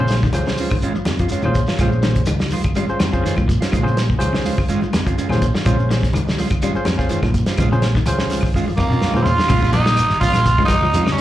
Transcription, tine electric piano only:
0.00 0.14 C#4 medium
0.00 0.15 F4 medium
0.00 0.15 G#4 medium
0.00 0.15 C5 loud
0.34 0.76 C#4 medium
0.34 0.76 F4 medium
0.34 0.76 G#4 medium
0.34 0.76 C5 medium
1.32 1.77 C#5 medium
1.45 1.60 C#4 medium
1.45 1.60 F4 medium
1.45 1.60 G#4 medium
1.45 1.60 C5 medium
1.80 2.22 C#4 medium
1.80 2.22 F4 medium
1.80 2.22 G#4 medium
1.80 2.23 C5 medium
2.89 2.99 C#4 medium
2.89 2.99 F4 medium
2.89 2.99 G#4 medium
2.89 2.99 C5 medium
3.13 3.33 C#4 medium
3.13 3.33 F4 medium
3.13 3.34 G#4 medium
3.13 3.34 C5 medium
3.62 3.67 G#4 medium
3.62 3.67 C5 loud
3.72 3.78 G#4 medium
3.72 3.79 C5 loud
3.83 3.99 C#4 medium
3.83 3.99 F4 medium
3.83 3.99 G#4 medium
3.83 4.00 C5 medium
4.18 4.62 C#4 medium
4.18 4.61 F4 medium
4.18 4.61 G#4 medium
4.18 4.61 C5 medium
5.30 5.45 C#4 medium
5.30 5.45 F4 medium
5.30 5.45 G#4 medium
5.30 5.46 C5 medium
5.65 6.07 C#4 medium
5.65 6.07 F4 medium
5.65 6.07 G#4 medium
5.65 6.07 C5 medium
6.75 6.85 C#4 medium
6.75 6.85 F4 medium
6.75 6.85 G#4 medium
6.75 6.85 C5 medium
6.98 7.19 C#4 medium
6.98 7.19 F4 medium
6.98 7.19 G#4 medium
6.98 7.19 C5 medium
7.46 7.52 G#4 medium
7.46 7.52 C5 loud
7.59 7.64 G#4 medium
7.59 7.65 C5 medium
7.72 7.87 C#4 medium
7.72 7.87 F4 medium
7.72 7.86 G#4 medium
7.72 7.87 C5 medium
8.07 8.48 C#4 medium
8.07 8.48 F4 medium
8.07 8.48 G#4 medium
8.07 8.49 C5 medium
9.16 9.31 C#4 medium
9.16 9.31 F4 medium
9.16 9.31 G#4 medium
9.16 9.31 C5 medium

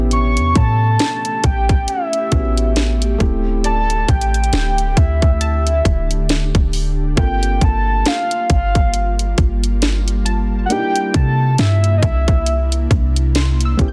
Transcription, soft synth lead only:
0.13 0.59 C#6 loud
0.57 1.47 A5 loud
1.45 1.91 G5 loud
1.89 3.21 E5 loud
3.66 4.11 A5 loud
4.10 4.99 G5 loud
4.98 6.74 E5 loud
7.18 7.65 G5 loud
7.64 8.09 A5 loud
8.08 8.51 F5 loud
8.52 9.35 F5 loud
10.66 10.74 F#5 medium
10.72 11.15 G5 loud
11.16 11.56 A5 loud
11.60 11.95 E5 loud
11.98 12.05 D#5 medium
12.04 12.91 E5 medium

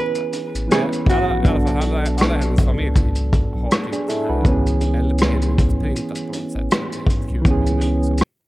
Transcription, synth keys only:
0.00 0.64 E3 medium
0.00 0.66 B3 medium
0.00 0.67 C#4 soft
0.00 0.69 G#4 medium
0.67 1.44 E3 soft
0.67 1.41 B3 soft
0.67 1.45 C#4 soft
0.72 1.46 B4 medium
1.40 3.63 F#3 medium
1.40 3.65 B3 medium
1.45 3.66 D4 medium
1.45 3.68 A4 medium
3.92 4.07 D4 soft
3.92 4.07 G#4 medium
4.08 4.29 E4 medium
4.08 4.29 A4 medium
4.29 4.65 F#4 medium
4.29 4.65 B4 medium
4.42 7.40 E3 medium
4.42 7.41 B3 medium
4.48 7.43 C#4 medium
4.48 7.44 G#4 medium
7.42 8.24 E3 medium
7.42 8.24 B3 medium
7.48 8.24 C#4 medium
7.48 8.24 G#4 medium

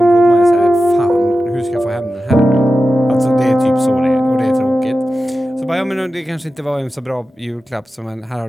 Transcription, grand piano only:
0.00 2.33 G2 soft
0.00 2.30 G3 soft
0.00 2.34 B3 soft
0.00 2.32 D4 soft
0.00 2.36 F4 soft
0.56 1.39 G4 soft
1.10 2.08 B4 soft
1.75 2.65 D5 soft
2.30 6.06 C3 medium
2.30 6.08 G3 soft
2.30 6.09 A#3 soft
2.30 6.09 D4 soft
2.30 6.10 D#4 medium

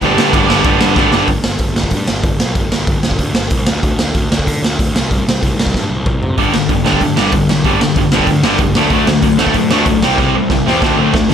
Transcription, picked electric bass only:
0.01 0.15 G1 loud
0.17 0.31 G2 medium
0.33 0.47 G1 loud
0.49 0.63 G1 medium
0.64 0.78 G1 loud
0.81 0.95 G2 medium
0.97 1.10 G1 loud
1.11 1.26 G1 medium
1.27 1.43 G1 medium
1.44 1.58 G1 medium
1.59 1.74 G1 medium
1.75 1.91 G1 medium
1.91 2.07 G2 medium
2.08 2.23 G1 medium
2.23 2.39 G1 loud
2.40 2.55 B1 medium
2.55 2.71 G1 medium
2.72 2.86 G1 medium
2.87 3.03 G1 medium
3.04 3.17 G1 medium
3.18 3.34 D2 medium
3.35 3.50 G1 medium
3.50 3.66 C2 loud
3.68 3.82 D2 medium
3.83 3.98 D2 medium
4.00 4.14 D2 medium
4.14 4.30 D2 medium
4.30 4.46 D2 medium
4.46 4.62 D3 medium
4.63 4.78 D2 medium
4.79 4.94 D2 loud
4.95 5.10 C2 medium
5.11 5.26 C2 medium
5.27 5.42 C2 medium
5.43 5.56 C2 medium
5.57 5.73 C2 medium
5.74 5.89 G2 medium
5.90 6.05 C2 medium
6.06 6.21 C2 loud
6.21 6.37 C3 medium
6.38 6.53 G1 medium
6.54 6.68 G1 medium
6.69 6.85 G1 medium
6.86 7.00 G1 medium
7.00 7.16 G2 medium
7.18 7.32 G1 medium
7.32 7.48 G1 loud
7.50 7.64 B1 medium
7.65 7.80 G1 medium
7.82 7.95 G1 medium
7.96 8.11 G1 loud
8.11 8.26 G1 medium
8.27 8.42 D2 medium
8.43 8.58 G1 medium
8.59 8.74 G1 loud
8.75 8.89 D2 medium
8.90 9.06 D2 medium
9.07 9.22 D2 medium
9.23 9.38 D2 loud
9.38 9.54 D2 medium
9.55 9.69 D3 loud
9.70 9.85 D2 medium
9.86 10.02 D2 loud
10.02 10.17 C2 medium
10.18 10.34 C2 medium
10.35 10.49 C2 medium
10.50 10.65 C2 medium
10.66 10.81 E2 medium
10.82 10.97 D2 medium
10.97 11.13 D2 medium
11.13 11.29 D2 loud
11.29 11.33 D3 medium

